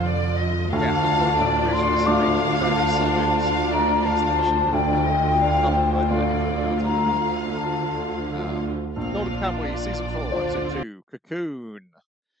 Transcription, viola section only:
0.00 0.69 D3 soft
0.00 0.69 F4 soft
0.73 4.69 D4 soft
0.73 4.69 F4 medium
4.73 8.72 D3 soft
4.73 8.72 F4 soft
8.96 9.28 C4 soft
9.30 10.31 D4 soft
10.32 10.65 D4 soft
10.66 10.83 C4 soft

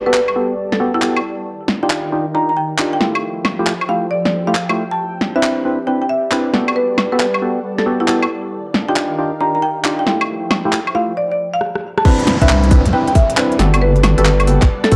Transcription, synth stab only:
0.06 0.20 B3 medium
0.06 0.20 F#4 medium
0.06 0.20 G4 medium
0.06 0.20 A4 loud
0.36 0.54 B3 medium
0.36 0.54 F#4 medium
0.36 0.54 G4 medium
0.36 0.54 A4 medium
0.80 0.92 B3 loud
0.80 0.92 F#4 medium
0.80 0.92 G4 medium
0.80 0.92 A4 loud
0.94 1.01 B3 medium
0.94 1.01 F#4 medium
0.94 1.01 G4 medium
0.94 1.01 A4 medium
1.02 1.20 B3 loud
1.02 1.20 F#4 medium
1.02 1.20 G4 medium
1.02 1.20 A4 loud
1.83 2.11 D4 medium
1.83 2.11 D#4 medium
1.83 2.11 F4 medium
1.83 2.11 G4 loud
2.12 2.26 D4 medium
2.12 2.25 D#4 medium
2.12 2.26 F4 medium
2.12 2.26 G4 loud
2.34 2.52 D4 medium
2.34 2.52 D#4 medium
2.34 2.52 F4 medium
2.34 2.52 G4 medium
2.79 2.99 D4 medium
2.79 2.99 D#4 medium
2.79 2.99 F4 medium
2.79 2.99 G4 loud
3.01 3.56 A3 medium
3.01 3.56 E4 medium
3.01 3.56 F4 medium
3.01 3.56 G4 medium
3.59 3.73 A3 loud
3.59 3.73 E4 medium
3.59 3.73 F4 medium
3.59 3.73 G4 loud
3.89 4.07 A3 medium
3.89 4.07 E4 medium
3.89 4.07 F4 medium
3.89 4.07 G4 medium
4.47 4.54 A3 medium
4.47 4.54 E4 medium
4.47 4.54 F4 medium
4.47 4.54 G4 loud
4.69 4.84 A3 medium
4.69 4.84 E4 medium
4.69 4.84 F4 medium
4.69 4.84 G4 medium
5.36 5.64 C4 medium
5.36 5.64 D4 medium
5.36 5.64 E4 medium
5.36 5.64 B4 loud
5.65 5.78 C4 medium
5.65 5.78 D4 medium
5.65 5.78 E4 medium
5.65 5.78 B4 loud
5.87 6.05 C4 medium
5.87 6.05 D4 medium
5.87 6.05 E4 medium
5.87 6.05 B4 medium
6.31 6.52 C4 medium
6.31 6.52 D4 medium
6.31 6.52 E4 medium
6.31 6.52 B4 loud
6.54 7.09 B3 medium
6.54 7.09 F#4 medium
6.54 7.09 G4 medium
6.54 7.09 A4 medium
7.12 7.26 B3 loud
7.12 7.26 F#4 medium
7.12 7.26 G4 medium
7.12 7.26 A4 loud
7.42 7.60 B3 medium
7.42 7.60 F#4 medium
7.42 7.60 G4 medium
7.42 7.60 A4 medium
7.86 7.98 B3 loud
7.86 7.98 F#4 medium
7.86 7.98 G4 medium
7.86 7.98 A4 loud
8.00 8.07 B3 medium
8.00 8.07 F#4 medium
8.00 8.07 G4 medium
8.00 8.07 A4 medium
8.08 8.26 B3 loud
8.08 8.26 F#4 medium
8.08 8.26 G4 medium
8.08 8.26 A4 loud
8.89 9.17 D4 medium
8.89 9.17 D#4 medium
8.89 9.17 F4 medium
8.89 9.17 G4 loud
9.18 9.31 D4 medium
9.18 9.31 D#4 medium
9.18 9.32 F4 medium
9.18 9.32 G4 loud
9.41 9.58 D4 medium
9.41 9.58 D#4 medium
9.41 9.58 F4 medium
9.41 9.58 G4 medium
9.85 10.05 D4 medium
9.85 10.05 D#4 medium
9.85 10.05 F4 medium
9.85 10.05 G4 loud
10.07 10.62 A3 medium
10.07 10.62 E4 medium
10.07 10.62 F4 medium
10.07 10.62 G4 medium
10.65 10.79 A3 medium
10.65 10.79 E4 medium
10.65 10.79 F4 medium
10.65 10.79 G4 loud
10.95 11.13 A3 medium
10.95 11.13 E4 medium
10.95 11.13 F4 medium
10.95 11.13 G4 medium
12.05 12.36 C4 loud
12.05 12.36 D4 medium
12.05 12.36 E4 medium
12.05 12.36 B4 loud
12.42 12.69 C4 loud
12.42 12.69 D4 medium
12.42 12.69 E4 medium
12.42 12.69 B4 loud
12.71 12.84 C4 medium
12.71 12.84 D4 medium
12.71 12.84 E4 medium
12.71 12.84 B4 loud
12.93 13.11 C4 medium
12.93 13.11 D4 medium
12.93 13.11 E4 medium
12.93 13.11 B4 medium
13.37 13.58 C4 medium
13.37 13.58 D4 medium
13.37 13.58 E4 medium
13.37 13.58 B4 loud
13.59 14.15 B3 medium
13.59 14.15 F#4 medium
13.59 14.15 G4 medium
13.59 14.15 A4 medium
14.18 14.32 B3 loud
14.18 14.32 F#4 medium
14.18 14.32 G4 medium
14.18 14.32 A4 loud
14.47 14.65 B3 medium
14.47 14.65 F#4 medium
14.47 14.66 G4 medium
14.47 14.65 A4 medium
14.92 14.95 B3 loud
14.92 14.95 F#4 medium
14.92 14.95 G4 loud
14.92 14.95 A4 loud

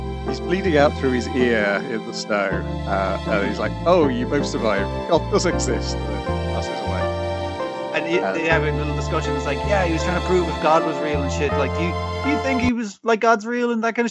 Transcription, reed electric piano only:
0.00 0.14 F3 medium
0.00 0.14 A3 medium
0.00 0.14 E4 medium
0.00 0.14 G4 medium
0.27 1.17 A3 medium
0.27 1.18 E4 medium
0.27 1.17 F4 medium
0.27 1.18 G4 medium
1.39 2.29 F3 medium
1.39 2.30 A3 medium
1.39 2.30 E4 medium
1.39 2.30 G4 medium
2.51 3.13 F3 medium
2.51 3.13 D4 medium
2.51 3.14 E4 medium
2.51 3.14 C5 medium
3.26 4.02 F3 medium
3.26 4.02 D4 medium
3.26 4.02 E4 medium
3.26 4.03 C5 medium
4.02 4.33 G3 medium
4.02 4.34 C4 medium
4.02 4.34 E4 medium
4.02 4.34 A4 medium
4.40 5.29 G3 medium
4.40 5.30 C4 medium
4.40 5.30 E4 medium
4.40 5.30 C5 medium
4.76 5.49 G4 medium
4.76 5.54 D5 medium
5.51 6.04 F3 medium
5.51 6.04 A#3 medium
5.51 6.05 D4 medium
5.51 6.23 F4 medium
5.51 6.25 C5 medium
6.26 6.99 F4 medium
6.26 6.97 C5 medium
7.01 7.57 F4 medium
7.01 7.62 D5 medium
7.60 8.11 E4 medium
7.60 8.15 C5 medium
8.13 8.50 D4 medium
8.13 8.52 A#4 medium
8.51 11.46 D3 medium
8.51 9.23 C4 medium
8.51 10.00 E4 medium
8.51 9.22 A4 medium
9.25 9.97 C4 medium
9.25 10.02 A4 medium
10.00 10.38 E4 medium
10.00 10.77 C5 medium
10.38 10.72 F3 soft
10.38 10.72 C4 soft
10.38 10.72 E4 medium
10.74 11.46 F4 medium
10.74 11.45 D5 loud
11.49 12.21 A4 medium
11.49 12.20 D#5 loud
12.24 12.69 A4 medium
12.24 12.69 F5 loud
12.61 12.69 G3 medium
12.61 12.69 A3 medium
12.61 12.69 D#4 medium

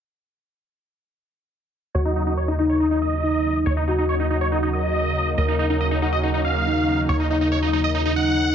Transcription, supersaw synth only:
1.95 2.01 C#5 loud
2.05 2.12 D#4 medium
2.16 2.23 D#4 medium
2.27 2.33 D#4 medium
2.37 2.44 C#5 medium
2.48 2.55 D#4 medium
2.59 2.65 D#4 medium
2.70 2.76 C#5 medium
2.80 2.87 D#4 medium
2.91 2.98 D#4 medium
3.02 3.58 D#5 medium
3.66 3.73 C#5 loud
3.77 3.83 D#4 medium
3.88 3.94 D#4 medium
3.98 4.05 D#4 medium
4.09 4.16 C#5 medium
4.20 4.26 D#4 medium
4.30 4.37 D#4 medium
4.41 4.48 C#5 medium
4.52 4.58 D#4 medium
4.63 4.69 D#4 medium
4.73 5.29 D#5 medium
5.38 5.44 D#5 medium
5.48 5.55 D#4 medium
5.59 5.66 D#4 medium
5.70 5.76 D#4 medium
5.81 5.87 D#5 medium
5.91 5.98 D#4 medium
6.02 6.09 D#4 medium
6.13 6.19 D#5 medium
6.23 6.30 D#4 medium
6.34 6.41 D#4 medium
6.45 7.00 F5 medium
7.09 7.16 C#5 medium
7.20 7.26 D#4 medium
7.30 7.37 D#4 medium
7.41 7.48 D#4 medium
7.52 7.58 C#5 medium
7.62 7.69 D#4 medium
7.73 7.80 D#4 medium
7.84 7.91 D#5 medium
7.95 8.01 D#4 medium
8.05 8.12 D#4 medium
8.16 8.55 F#5 medium

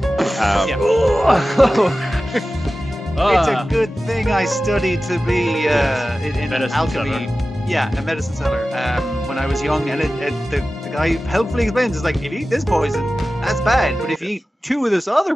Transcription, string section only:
0.01 3.61 F4 loud
0.01 3.61 F5 loud
3.69 3.79 A#3 soft
3.69 3.79 A#4 medium
3.79 3.88 C4 medium
3.79 3.88 C5 medium
3.87 3.96 C#4 medium
3.87 3.96 C#5 medium
3.96 4.05 D#4 medium
3.96 4.05 D#5 medium
4.05 4.14 F4 medium
4.05 4.14 F5 medium
4.14 4.23 G4 medium
4.14 4.23 G5 medium
4.22 8.01 G#4 medium
4.22 8.01 G#5 loud
8.10 8.19 A#3 medium
8.10 8.19 A#4 medium
8.19 8.28 C4 medium
8.19 8.28 C5 medium
8.28 8.37 C#4 medium
8.28 8.36 C#5 medium
8.36 8.45 D#4 medium
8.36 8.45 D#5 medium
8.45 12.37 F4 loud
8.45 12.37 F5 loud
12.67 14.16 F4 medium
12.67 14.16 F5 loud

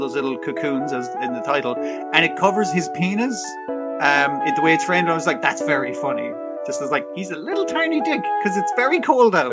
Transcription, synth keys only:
0.00 1.72 E4 medium
0.00 1.72 G#4 medium
0.00 1.72 B4 medium
1.76 3.64 D4 medium
1.76 3.64 F#4 medium
1.76 3.64 A4 medium
3.20 3.43 F#5 medium
3.44 3.67 A5 medium
3.68 5.56 C#4 medium
3.68 5.56 E4 medium
3.68 5.56 B4 medium
5.60 7.48 D4 medium
5.60 7.48 F#4 medium
5.60 7.48 B4 medium
7.52 9.03 E4 medium
7.52 9.03 G#4 medium
7.52 9.03 B4 medium

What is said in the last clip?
those little cocoons, as in the title, and it covers his penis. Um, it, the way it's framed, I was like, that's very funny. Just as like he's a little tiny dick because it's very cold out.